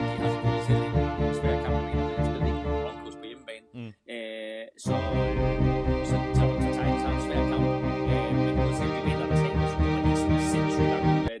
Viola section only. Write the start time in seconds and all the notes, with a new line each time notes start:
Already playing: D4
0.21 D4
0.45 D4
0.68 D4
0.95 D4
1.20 D4
1.44 D4
1.69 D4
1.93 D4
2.16 D4
2.42 D4
2.67 D4
4.87 D#4
5.12 D#4
5.36 D#4
5.60 D#4
5.86 D#4
6.10 D#4
6.35 D#4
6.58 D#4
6.82 D#4
7.06 D#4
7.31 D#4
7.59 D#4
7.82 D#4
8.06 D#4
8.31 D#4
8.56 D#4
8.82 D#4
9.06 D#4
9.30 D#4
9.55 D#4
9.80 D#4
10.03 D#4
10.28 D#4
10.54 D#4
10.79 D#4
11.03 D#4